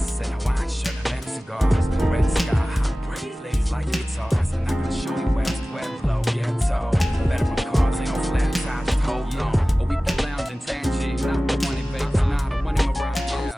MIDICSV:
0, 0, Header, 1, 4, 480
1, 0, Start_track
1, 0, Key_signature, -5, "minor"
1, 0, Tempo, 769231
1, 1006, Time_signature, 4, 2, 24, 8
1, 8431, End_track
2, 0, Start_track
2, 0, Title_t, "Grand piano"
2, 0, Program_c, 0, 0
2, 0, Control_c, 0, 64, 127
2, 0, Note_on_c, 0, 49, 85
2, 0, Note_on_c, 0, 53, 84
2, 0, Note_on_c, 0, 56, 83
2, 0, Note_on_c, 0, 58, 102
2, 0, Note_on_c, 0, 60, 93
2, 0, Note_on_c, 0, 63, 67
2, 72, Note_off_c, 0, 49, 0
2, 75, Note_off_c, 0, 53, 0
2, 79, Note_off_c, 0, 56, 0
2, 82, Note_off_c, 0, 58, 0
2, 994, Note_on_c, 0, 51, 85
2, 1001, Note_on_c, 0, 53, 79
2, 1009, Note_on_c, 0, 57, 81
2, 1015, Control_c, 0, 64, 0
2, 1016, Note_off_c, 0, 60, 0
2, 1016, Note_off_c, 0, 63, 0
2, 1016, Note_on_c, 0, 60, 100
2, 1111, Control_c, 0, 64, 127
2, 1188, Note_off_c, 0, 51, 0
2, 1191, Note_off_c, 0, 53, 0
2, 1195, Note_off_c, 0, 57, 0
2, 1198, Note_off_c, 0, 60, 0
2, 1234, Note_on_c, 0, 51, 93
2, 1241, Note_on_c, 0, 53, 84
2, 1248, Note_on_c, 0, 57, 84
2, 1256, Note_on_c, 0, 63, 101
2, 1991, Note_off_c, 0, 51, 0
2, 1995, Note_off_c, 0, 53, 0
2, 1998, Note_off_c, 0, 57, 0
2, 2002, Note_off_c, 0, 63, 0
2, 2913, Note_on_c, 0, 49, 82
2, 2921, Note_on_c, 0, 53, 81
2, 2928, Note_on_c, 0, 56, 82
2, 2934, Control_c, 0, 64, 0
2, 2935, Note_on_c, 0, 60, 91
2, 3049, Control_c, 0, 64, 127
2, 3107, Note_off_c, 0, 49, 0
2, 3111, Note_off_c, 0, 53, 0
2, 3115, Note_off_c, 0, 56, 0
2, 3118, Note_off_c, 0, 60, 0
2, 3155, Note_on_c, 0, 49, 91
2, 3162, Note_on_c, 0, 53, 80
2, 3169, Note_on_c, 0, 56, 81
2, 3176, Note_on_c, 0, 60, 96
2, 3911, Note_off_c, 0, 49, 0
2, 3915, Note_off_c, 0, 53, 0
2, 3918, Note_off_c, 0, 56, 0
2, 3922, Note_off_c, 0, 60, 0
2, 4125, Note_on_c, 0, 77, 70
2, 4247, Note_on_c, 0, 58, 60
2, 4349, Note_off_c, 0, 77, 0
2, 4360, Note_off_c, 0, 58, 0
2, 4365, Note_on_c, 0, 80, 78
2, 4366, Note_on_c, 0, 60, 71
2, 4370, Note_on_c, 0, 56, 59
2, 4480, Note_off_c, 0, 60, 0
2, 4482, Note_off_c, 0, 56, 0
2, 4485, Note_on_c, 0, 61, 69
2, 4490, Note_on_c, 0, 58, 59
2, 4600, Note_off_c, 0, 61, 0
2, 4602, Note_off_c, 0, 58, 0
2, 4604, Note_on_c, 0, 63, 72
2, 4607, Note_on_c, 0, 60, 59
2, 4719, Note_off_c, 0, 63, 0
2, 4721, Note_off_c, 0, 60, 0
2, 4726, Note_on_c, 0, 65, 64
2, 4730, Note_on_c, 0, 61, 51
2, 4821, Note_off_c, 0, 80, 0
2, 4834, Note_on_c, 0, 51, 81
2, 4841, Note_on_c, 0, 53, 75
2, 4848, Note_on_c, 0, 57, 76
2, 4853, Control_c, 0, 64, 0
2, 4855, Note_on_c, 0, 60, 96
2, 4952, Control_c, 0, 64, 127
2, 4954, Note_off_c, 0, 65, 0
2, 4956, Note_off_c, 0, 61, 0
2, 5028, Note_off_c, 0, 51, 0
2, 5031, Note_off_c, 0, 53, 0
2, 5034, Note_off_c, 0, 57, 0
2, 5038, Note_off_c, 0, 60, 0
2, 5075, Note_on_c, 0, 51, 90
2, 5082, Note_on_c, 0, 53, 81
2, 5089, Note_on_c, 0, 54, 66
2, 5096, Note_on_c, 0, 63, 94
2, 5128, Note_off_c, 0, 54, 0
2, 5129, Note_on_c, 0, 57, 81
2, 5831, Note_off_c, 0, 51, 0
2, 5835, Note_off_c, 0, 53, 0
2, 5842, Note_off_c, 0, 63, 0
2, 5858, Note_off_c, 0, 57, 0
2, 6754, Note_on_c, 0, 49, 85
2, 6761, Note_on_c, 0, 53, 76
2, 6768, Note_on_c, 0, 56, 77
2, 6774, Control_c, 0, 64, 0
2, 6776, Note_on_c, 0, 60, 91
2, 6893, Control_c, 0, 64, 127
2, 6948, Note_off_c, 0, 49, 0
2, 6951, Note_off_c, 0, 53, 0
2, 6955, Note_off_c, 0, 56, 0
2, 6958, Note_off_c, 0, 60, 0
2, 6995, Note_on_c, 0, 49, 86
2, 7002, Note_on_c, 0, 53, 81
2, 7009, Note_on_c, 0, 56, 81
2, 7016, Note_on_c, 0, 61, 96
2, 7751, Note_off_c, 0, 49, 0
2, 7755, Note_off_c, 0, 53, 0
2, 7758, Note_off_c, 0, 56, 0
2, 7762, Note_off_c, 0, 61, 0
2, 7967, Note_on_c, 0, 82, 73
2, 8078, Note_off_c, 0, 82, 0
2, 8085, Note_on_c, 0, 80, 72
2, 8197, Note_off_c, 0, 80, 0
2, 8205, Note_on_c, 0, 65, 71
2, 8205, Note_on_c, 0, 77, 77
2, 8209, Note_on_c, 0, 61, 59
2, 8319, Note_off_c, 0, 65, 0
2, 8321, Note_off_c, 0, 61, 0
2, 8325, Note_on_c, 0, 68, 77
2, 8328, Note_on_c, 0, 65, 63
2, 8428, Note_off_c, 0, 77, 0
2, 8431, Note_off_c, 0, 65, 0
2, 8431, Note_off_c, 0, 68, 0
2, 8431, End_track
3, 0, Start_track
3, 0, Title_t, "808-style bass"
3, 0, Program_c, 1, 38
3, 0, Note_on_c, 1, 34, 107
3, 272, Note_off_c, 1, 34, 0
3, 285, Note_on_c, 1, 34, 104
3, 746, Note_off_c, 1, 34, 0
3, 1006, Note_on_c, 1, 29, 111
3, 1351, Note_off_c, 1, 29, 0
3, 1366, Note_on_c, 1, 33, 101
3, 1712, Note_off_c, 1, 33, 0
3, 1725, Note_on_c, 1, 29, 107
3, 1956, Note_off_c, 1, 29, 0
3, 2205, Note_on_c, 1, 36, 97
3, 2666, Note_off_c, 1, 36, 0
3, 3287, Note_on_c, 1, 34, 98
3, 3517, Note_off_c, 1, 34, 0
3, 3769, Note_on_c, 1, 46, 109
3, 4113, Note_off_c, 1, 46, 0
3, 4125, Note_on_c, 1, 34, 102
3, 4586, Note_off_c, 1, 34, 0
3, 4846, Note_on_c, 1, 29, 108
3, 5191, Note_off_c, 1, 29, 0
3, 5207, Note_on_c, 1, 29, 104
3, 5552, Note_off_c, 1, 29, 0
3, 5566, Note_on_c, 1, 29, 108
3, 6026, Note_off_c, 1, 29, 0
3, 6044, Note_on_c, 1, 29, 102
3, 6506, Note_off_c, 1, 29, 0
3, 6765, Note_on_c, 1, 34, 100
3, 7365, Note_on_c, 1, 32, 97
3, 7374, Note_off_c, 1, 34, 0
3, 7593, Note_off_c, 1, 32, 0
3, 7608, Note_on_c, 1, 34, 106
3, 7952, Note_off_c, 1, 34, 0
3, 7965, Note_on_c, 1, 34, 100
3, 8426, Note_off_c, 1, 34, 0
3, 8431, End_track
4, 0, Start_track
4, 0, Title_t, "Drums"
4, 51, Note_on_c, 9, 42, 79
4, 113, Note_off_c, 9, 42, 0
4, 284, Note_on_c, 9, 36, 97
4, 287, Note_on_c, 9, 42, 77
4, 347, Note_off_c, 9, 36, 0
4, 350, Note_off_c, 9, 42, 0
4, 527, Note_on_c, 9, 42, 71
4, 535, Note_on_c, 9, 38, 126
4, 590, Note_off_c, 9, 42, 0
4, 597, Note_off_c, 9, 38, 0
4, 764, Note_on_c, 9, 42, 64
4, 827, Note_off_c, 9, 42, 0
4, 1005, Note_on_c, 9, 42, 82
4, 1006, Note_on_c, 9, 36, 116
4, 1067, Note_off_c, 9, 42, 0
4, 1068, Note_off_c, 9, 36, 0
4, 1246, Note_on_c, 9, 42, 60
4, 1308, Note_off_c, 9, 42, 0
4, 1367, Note_on_c, 9, 36, 100
4, 1429, Note_off_c, 9, 36, 0
4, 1480, Note_on_c, 9, 42, 73
4, 1495, Note_on_c, 9, 38, 122
4, 1542, Note_off_c, 9, 42, 0
4, 1558, Note_off_c, 9, 38, 0
4, 1722, Note_on_c, 9, 42, 69
4, 1725, Note_on_c, 9, 36, 91
4, 1784, Note_off_c, 9, 42, 0
4, 1788, Note_off_c, 9, 36, 0
4, 1972, Note_on_c, 9, 42, 77
4, 2034, Note_off_c, 9, 42, 0
4, 2205, Note_on_c, 9, 36, 96
4, 2208, Note_on_c, 9, 42, 79
4, 2267, Note_off_c, 9, 36, 0
4, 2270, Note_off_c, 9, 42, 0
4, 2449, Note_on_c, 9, 42, 74
4, 2456, Note_on_c, 9, 38, 125
4, 2511, Note_off_c, 9, 42, 0
4, 2519, Note_off_c, 9, 38, 0
4, 2687, Note_on_c, 9, 42, 65
4, 2749, Note_off_c, 9, 42, 0
4, 2926, Note_on_c, 9, 42, 74
4, 2988, Note_off_c, 9, 42, 0
4, 3166, Note_on_c, 9, 42, 62
4, 3229, Note_off_c, 9, 42, 0
4, 3287, Note_on_c, 9, 36, 98
4, 3350, Note_off_c, 9, 36, 0
4, 3401, Note_on_c, 9, 42, 77
4, 3416, Note_on_c, 9, 38, 120
4, 3463, Note_off_c, 9, 42, 0
4, 3478, Note_off_c, 9, 38, 0
4, 3644, Note_on_c, 9, 42, 66
4, 3706, Note_off_c, 9, 42, 0
4, 3768, Note_on_c, 9, 36, 89
4, 3831, Note_off_c, 9, 36, 0
4, 3893, Note_on_c, 9, 42, 79
4, 3955, Note_off_c, 9, 42, 0
4, 4125, Note_on_c, 9, 36, 97
4, 4129, Note_on_c, 9, 42, 79
4, 4187, Note_off_c, 9, 36, 0
4, 4191, Note_off_c, 9, 42, 0
4, 4369, Note_on_c, 9, 42, 73
4, 4376, Note_on_c, 9, 38, 117
4, 4431, Note_off_c, 9, 42, 0
4, 4439, Note_off_c, 9, 38, 0
4, 4605, Note_on_c, 9, 42, 64
4, 4668, Note_off_c, 9, 42, 0
4, 4845, Note_on_c, 9, 42, 76
4, 4846, Note_on_c, 9, 36, 123
4, 4908, Note_off_c, 9, 36, 0
4, 4908, Note_off_c, 9, 42, 0
4, 5086, Note_on_c, 9, 42, 60
4, 5149, Note_off_c, 9, 42, 0
4, 5207, Note_on_c, 9, 36, 99
4, 5270, Note_off_c, 9, 36, 0
4, 5321, Note_on_c, 9, 42, 72
4, 5336, Note_on_c, 9, 38, 123
4, 5383, Note_off_c, 9, 42, 0
4, 5398, Note_off_c, 9, 38, 0
4, 5562, Note_on_c, 9, 42, 68
4, 5565, Note_on_c, 9, 36, 95
4, 5625, Note_off_c, 9, 42, 0
4, 5628, Note_off_c, 9, 36, 0
4, 5811, Note_on_c, 9, 42, 79
4, 5874, Note_off_c, 9, 42, 0
4, 6044, Note_on_c, 9, 36, 93
4, 6048, Note_on_c, 9, 42, 72
4, 6107, Note_off_c, 9, 36, 0
4, 6110, Note_off_c, 9, 42, 0
4, 6288, Note_on_c, 9, 42, 75
4, 6295, Note_on_c, 9, 38, 123
4, 6350, Note_off_c, 9, 42, 0
4, 6357, Note_off_c, 9, 38, 0
4, 6525, Note_on_c, 9, 42, 63
4, 6587, Note_off_c, 9, 42, 0
4, 6765, Note_on_c, 9, 42, 79
4, 6827, Note_off_c, 9, 42, 0
4, 7005, Note_on_c, 9, 42, 61
4, 7068, Note_off_c, 9, 42, 0
4, 7240, Note_on_c, 9, 42, 71
4, 7255, Note_on_c, 9, 38, 125
4, 7303, Note_off_c, 9, 42, 0
4, 7318, Note_off_c, 9, 38, 0
4, 7482, Note_on_c, 9, 42, 67
4, 7544, Note_off_c, 9, 42, 0
4, 7607, Note_on_c, 9, 36, 88
4, 7670, Note_off_c, 9, 36, 0
4, 7731, Note_on_c, 9, 42, 81
4, 7794, Note_off_c, 9, 42, 0
4, 7964, Note_on_c, 9, 36, 97
4, 7968, Note_on_c, 9, 42, 75
4, 8027, Note_off_c, 9, 36, 0
4, 8030, Note_off_c, 9, 42, 0
4, 8208, Note_on_c, 9, 42, 75
4, 8215, Note_on_c, 9, 38, 127
4, 8270, Note_off_c, 9, 42, 0
4, 8277, Note_off_c, 9, 38, 0
4, 8431, End_track
0, 0, End_of_file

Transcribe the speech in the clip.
set, Hawaiian shirt, Havana cigars. Red sky, hot breeze. Ladies like guitars. I'm not gonna show you where it's Pueblo, ghetto. Veteran cars, ain't on flat tires, just hold on. Or we can lounge in Tangier, not the one in Vegas, nah, the one in Morocco. Cruise